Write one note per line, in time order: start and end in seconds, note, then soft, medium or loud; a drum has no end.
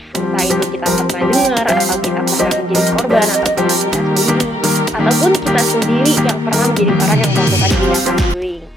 0.14 0.36 F3 medium
0.14 3.89 F3 medium
0.14 0.36 G3 medium
0.14 7.67 G3 medium
0.14 3.89 C4 medium
0.14 0.37 C4 medium
0.14 7.67 G4 medium
0.14 0.37 G4 medium
0.14 2.02 C5 medium
0.14 kick loud
0.14 closed hi-hat medium
0.39 open hi-hat medium
0.50 0.64 F3 medium
0.50 0.64 G3 medium
0.50 0.64 C4 medium
0.50 0.64 G4 medium
0.50 closed hi-hat soft
0.62 kick loud
0.62 closed hi-hat medium
0.85 0.99 F3 medium
0.85 0.99 G3 medium
0.85 0.99 C4 medium
0.85 1.00 A#4 medium
0.85 open hi-hat medium
0.98 closed hi-hat soft
1.09 kick loud
1.09 closed hi-hat medium
1.21 1.34 F3 medium
1.21 1.35 G3 medium
1.21 1.35 C4 medium
1.21 1.35 G4 loud
1.33 1.47 G5 medium
1.33 open hi-hat medium
1.45 closed hi-hat soft
1.57 kick loud
1.57 closed hi-hat medium
1.68 1.82 F3 medium
1.68 1.82 G3 medium
1.68 1.82 C4 medium
1.68 1.82 G4 medium
1.68 1.83 F5 medium
1.68 closed hi-hat soft
1.80 open hi-hat medium
1.92 closed hi-hat soft
2.03 2.25 F3 medium
2.03 2.25 G3 medium
2.03 2.26 C4 medium
2.03 2.26 G4 medium
2.03 7.67 A#4 medium
2.03 kick loud
2.03 closed hi-hat medium
2.27 open hi-hat medium
2.39 2.52 F3 medium
2.39 2.53 G3 medium
2.39 2.53 C4 medium
2.39 2.53 G4 medium
2.39 2.47 D#5 medium
2.39 closed hi-hat soft
2.51 2.59 D#5 medium
2.51 kick loud
2.51 closed hi-hat medium
2.74 2.88 F3 medium
2.74 2.88 G3 medium
2.74 2.88 C4 medium
2.74 2.89 A#4 medium
2.74 2.89 D#5 medium
2.74 open hi-hat medium
2.87 closed hi-hat soft
2.98 kick loud
2.98 closed hi-hat medium
3.10 3.23 F3 medium
3.10 3.24 G3 medium
3.10 3.24 C4 medium
3.10 3.24 G4 medium
3.10 3.24 D#5 medium
3.22 open hi-hat loud
3.34 3.41 D#5 medium
3.34 closed hi-hat soft
3.46 3.53 D#5 medium
3.46 kick loud
3.46 closed hi-hat medium
3.57 3.71 F3 medium
3.57 3.71 G3 medium
3.57 3.71 C4 medium
3.57 3.71 G4 loud
3.57 closed hi-hat soft
3.69 open hi-hat loud
3.81 closed hi-hat soft
3.92 4.14 D#3 medium
3.92 7.67 D#3 medium
3.92 4.14 G3 medium
3.92 7.67 A#3 medium
3.92 4.14 A#3 medium
3.92 4.15 G4 medium
3.92 kick loud
3.92 closed hi-hat medium
4.17 open hi-hat loud
4.28 4.41 D#3 medium
4.28 4.42 G3 medium
4.28 4.42 A#3 medium
4.28 4.42 G4 medium
4.28 closed hi-hat soft
4.40 kick loud
4.40 closed hi-hat medium
4.63 4.77 D#3 medium
4.63 4.77 G3 medium
4.63 4.77 A#3 medium
4.63 4.78 A#4 medium
4.63 open hi-hat loud
4.76 closed hi-hat soft
4.87 kick loud
4.87 closed hi-hat medium
4.99 5.12 D#3 medium
4.99 5.13 G3 medium
4.99 5.13 A#3 medium
4.99 5.13 G4 loud
5.11 open hi-hat loud
5.23 closed hi-hat soft
5.35 kick loud
5.35 closed hi-hat medium
5.46 5.60 D#3 medium
5.46 5.60 G3 medium
5.46 5.60 A#3 medium
5.46 5.60 G4 loud
5.46 closed hi-hat soft
5.58 open hi-hat loud
5.70 closed hi-hat soft
5.81 6.03 D#3 medium
5.81 6.03 G3 medium
5.81 6.04 A#3 medium
5.81 6.04 G4 medium
5.81 kick loud
5.81 closed hi-hat medium
6.05 open hi-hat medium
6.17 6.31 D#3 medium
6.17 6.31 G3 medium
6.17 6.31 A#3 medium
6.17 6.31 G4 medium
6.17 closed hi-hat soft
6.29 kick loud
6.29 closed hi-hat medium
6.52 6.66 D#3 medium
6.52 6.66 G3 medium
6.52 6.66 A#3 medium
6.52 6.67 A#4 medium
6.52 open hi-hat medium
6.65 closed hi-hat soft
6.76 kick loud
6.76 closed hi-hat medium
6.76 high tom medium
6.76 reverse cymbal medium
6.88 7.01 D#3 medium
6.88 7.02 G3 medium
6.88 7.02 A#3 medium
6.88 7.02 G4 loud
6.88 high tom medium
7.00 open hi-hat loud
7.00 high tom medium
7.12 closed hi-hat soft
7.12 mid tom medium
7.24 kick loud
7.24 closed hi-hat medium
7.24 mid tom medium
7.35 7.49 D#3 medium
7.35 7.49 G3 medium
7.35 7.49 A#3 medium
7.35 7.49 G4 loud
7.35 closed hi-hat soft
7.47 mid tom medium
7.47 open hi-hat loud
7.59 closed hi-hat soft
7.59 mid tom medium
7.70 7.92 F3 medium
7.70 8.34 F3 medium
7.70 7.92 G3 medium
7.70 8.34 G3 medium
7.70 8.34 C4 medium
7.70 7.93 C4 medium
7.70 7.92 C4 medium
7.70 7.93 F4 medium
7.70 8.34 G4 medium
7.70 7.93 G4 medium
7.70 7.93 C5 medium
7.70 8.34 C5 medium
7.70 7.93 F5 medium
7.70 kick loud
7.70 snare soft
7.70 closed hi-hat medium
7.70 shaker soft
7.83 shaker soft
7.94 open hi-hat medium
7.94 shaker medium
8.06 8.19 F3 medium
8.06 8.20 G3 medium
8.06 8.20 C4 medium
8.06 8.20 F4 medium
8.06 8.20 G4 medium
8.06 8.20 C5 medium
8.06 8.20 F5 medium
8.06 closed hi-hat medium
8.06 shaker soft
8.18 kick loud
8.18 snare soft
8.18 closed hi-hat medium
8.18 shaker soft
8.30 shaker soft